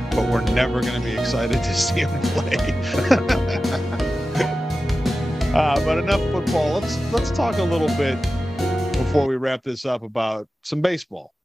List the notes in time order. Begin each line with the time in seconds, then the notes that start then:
Already playing: B2 D#3 F#3 A#3 B3 C#4 D#4 F#4 A#4 G#5
0.11 B1 A#3 B3 D#4 F#4 A#4 F#5, kick, closed hi-hat
0.32 closed hi-hat
0.46 B1 B2 D#4 F#4 A#4, kick, closed hi-hat
0.82 B1 C#4, snare, closed hi-hat, tambourine
1.02 D#4
1.18 B1 A#3 D#5, open hi-hat
1.52 F#1 C#3 F3 C#4 F4 A#4 F5, kick, closed hi-hat
1.88 F#1 C#4, closed hi-hat
2.08 closed hi-hat
2.23 F#1 A#3, snare, closed hi-hat, tambourine
2.59 F#1 C#4 D#5, kick, closed hi-hat
2.93 F#1 A#3 C#4 F4 F#4 A#4 C#5, closed hi-hat
3.29 F#1 C#4 F4 A#4, kick, closed hi-hat
3.64 F#1 C#4, snare, closed hi-hat, tambourine
3.99 E1 D#3 G#3 B3 D#4 G#4 B4 D#5, kick, open hi-hat
4.35 D#3 F#5, closed hi-hat
4.70 E1 D#4, closed hi-hat
4.89 kick, closed hi-hat
5.06 E1 B3, snare, closed hi-hat, tambourine
5.41 E1 D#4 E5, kick, closed hi-hat
5.75 E1 B3 D#4 E4 G#4 B4 D#5, kick, closed hi-hat
6.11 E1 B3 D#4 G#4 B4, kick, closed hi-hat
6.47 E1 C#4, snare, closed hi-hat, tambourine
6.67 D#4
6.82 E1 B3 E5, open hi-hat
7.17 F#1 C#3 F3 A#3 C#4 F4 A#4 C#5, kick, closed hi-hat
7.52 F#1 A#3 D#5, closed hi-hat
7.72 closed hi-hat
7.88 F#1 F3 F5, snare, closed hi-hat, tambourine
8.24 F#1 A#3, kick, closed hi-hat
8.59 F#1 F3 C#4 F4 F#4 A#4 F#5, closed hi-hat
8.78 closed hi-hat
8.94 F#1 B3 C#4 A#4 F#5, kick, closed hi-hat
9.14 C#4